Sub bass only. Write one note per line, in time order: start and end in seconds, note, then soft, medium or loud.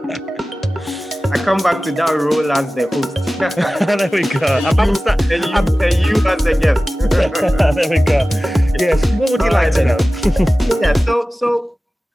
4.84 4.92 D#1 loud
5.08 5.24 D#1 loud
5.56 5.64 D#1 medium
5.80 5.93 A#1 medium
5.91 6.09 D#2 medium
6.39 6.48 D#1 medium
6.52 6.60 D#1 medium
6.76 6.84 D#1 loud
7.00 7.16 D#1 loud
7.48 7.56 D#1 medium
7.96 8.04 D#2 medium
8.68 8.76 D#1 loud
8.92 9.08 D#1 loud
9.40 9.48 D#1 medium
9.64 9.77 A#1 medium
9.75 9.93 D#2 medium
10.23 10.32 D#1 medium
10.36 10.44 D#1 medium
10.60 10.68 D#1 loud
10.84 11.00 D#1 loud